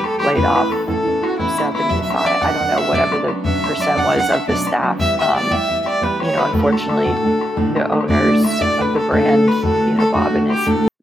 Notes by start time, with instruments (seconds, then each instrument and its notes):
Already playing: flute G4
0.03 steel-string acoustic guitar G3 B3 G4, fiddle A4, bodhran
0.19 steel-string acoustic guitar E3 G3 B3 G4, flute G4, fiddle G4, bodhran
0.34 steel-string acoustic guitar A2 E3 B3 C#4 E4, flute B4, fiddle B4, bodhran
0.54 steel-string acoustic guitar B3 C#4 E4, flute B4, bodhran
0.70 steel-string acoustic guitar E3 B3 C#4 E4, flute A4, fiddle A4, bodhran
0.86 steel-string acoustic guitar A2 E3 B3 C#4 E4, flute A4, fiddle A4, bodhran
1.05 steel-string acoustic guitar E3 B3 C#4 E4, bodhran
1.21 steel-string acoustic guitar B3 C#4 E4, flute F#4, fiddle F#4, bodhran
1.38 steel-string acoustic guitar A2 E3 B3 C#4 E4, fiddle E4, flute E4, bodhran
1.57 steel-string acoustic guitar B3 C#4 E4, bodhran
1.73 steel-string acoustic guitar E3 B3 C#4 E4, fiddle E4, flute E4, bodhran
1.89 steel-string acoustic guitar B2 F#3 B3 C#4 D4, fiddle E5, flute E5, bodhran
2.02 fiddle E5
2.08 steel-string acoustic guitar B3 C#4 D4, bodhran
2.15 flute E5, fiddle E5
2.25 steel-string acoustic guitar F#3 B3 C#4 D4, fiddle D5, bodhran
2.41 steel-string acoustic guitar B2 F#3 B3 C#4 D4, flute F#5, fiddle F#5, bodhran
2.59 steel-string acoustic guitar F#3 B3 C#4 D4, bodhran
2.76 steel-string acoustic guitar B3 C#4 D4, flute E5, fiddle E5, bodhran
2.92 steel-string acoustic guitar B2 F#3 B3 C#4 D4, flute D5, fiddle D5, bodhran
3.12 steel-string acoustic guitar B3 C#4 D4, bodhran
3.28 steel-string acoustic guitar F#3 B3 C#4 D4, bodhran
3.44 steel-string acoustic guitar B2 F#3 B3 C#4 D4, fiddle E5, flute E5, bodhran
3.64 steel-string acoustic guitar B3 C#4 D4, bodhran
3.78 steel-string acoustic guitar F#3 B3 C#4 D4, flute D5, fiddle D5, bodhran
3.95 steel-string acoustic guitar B2 F#3 B3 C#4 D4, flute F#5, fiddle F#5, bodhran
4.15 steel-string acoustic guitar F#3 B3 C#4 D4, flute F#5, fiddle F#5, bodhran
4.31 steel-string acoustic guitar B3 C#4 D4, flute E5, fiddle E5, bodhran
4.47 steel-string acoustic guitar B2 F#3 B3 C#4 D4, flute D5, fiddle D5, bodhran
4.66 steel-string acoustic guitar B3 C#4 D4, bodhran
4.83 steel-string acoustic guitar F#3 B3 C#4 D4, bodhran
4.99 steel-string acoustic guitar E3 G3 B3 G4, flute E5, fiddle E5, bodhran
5.17 steel-string acoustic guitar G3 B3 G4, flute E5, fiddle E5, bodhran
5.34 steel-string acoustic guitar E3 G3 B3 G4, fiddle D5, flute D5, bodhran
5.50 steel-string acoustic guitar E3 G3 B3 G4, fiddle E5, flute F#5, bodhran
5.57 flute E5
5.69 steel-string acoustic guitar E3 G3 B3 G4, bodhran
5.83 steel-string acoustic guitar B3 G4, fiddle D5 E5, bodhran
5.87 steel-string acoustic guitar G3, flute D5
6.01 steel-string acoustic guitar E3 G3 B3 G4, flute B4, fiddle B4, bodhran
6.20 steel-string acoustic guitar G3 B3 G4, fiddle C#5, flute C#5, bodhran
6.36 steel-string acoustic guitar E3 G3 B3 G4, flute B4, fiddle B4, bodhran
6.52 steel-string acoustic guitar D2 A2 D3 A3 D4 F#4, flute A4, fiddle A4, bodhran
6.72 steel-string acoustic guitar D3 A3 D4 F#4, bodhran
6.88 steel-string acoustic guitar D3 A3 D4 F#4, bodhran
7.05 steel-string acoustic guitar D2 A2 D3 A3 D4 F#4, bodhran
7.24 steel-string acoustic guitar D3 A3 D4 F#4, bodhran
7.39 steel-string acoustic guitar D3 A3 D4 F#4, bodhran
7.56 steel-string acoustic guitar D2 A2 D3 A3 D4 F#4, bodhran
7.74 steel-string acoustic guitar D3 A3 D4 F#4, bodhran
7.91 steel-string acoustic guitar D3 A3 D4 F#4, bodhran
8.01 bodhran
8.08 steel-string acoustic guitar D2 A2 D3 A3 D4 F#4, fiddle D5, flute D5, bodhran
8.44 steel-string acoustic guitar D3 A3 D4 F#4, flute E5, fiddle E5, bodhran
8.59 steel-string acoustic guitar D2 A2 D3 A3 D4 F#4, flute D5, fiddle D5, bodhran
8.78 flute B4, fiddle B4, bodhran
8.95 steel-string acoustic guitar D3 A3 D4 F#4, flute A4, fiddle A4, bodhran
9.11 steel-string acoustic guitar D2 A2 D3 A3 D4 F#4, flute A4, fiddle A4, bodhran
9.47 steel-string acoustic guitar D3 A3 D4 F#4, flute B4, fiddle B4, bodhran
9.62 steel-string acoustic guitar D2 A2 D3 A3 D4 F#4, flute A4, fiddle A4, bodhran
9.80 flute B4
9.97 steel-string acoustic guitar D3 A3 D4 F#4, flute A4, fiddle A4, bodhran
10.14 steel-string acoustic guitar D2 A2 D3 A3 D4 F#4, flute F#4, fiddle F#4, bodhran
10.35 bodhran
10.49 steel-string acoustic guitar D3 A3 D4 F#4, flute G4, fiddle G4, bodhran
10.65 steel-string acoustic guitar D2 A2 D3 A3 D4 F#4, fiddle A4, flute A4, bodhran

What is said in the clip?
laid off 75, I don't know, whatever the percent was of the staff. Um, you know, unfortunately, the owners of the brand, you know, Bob and his,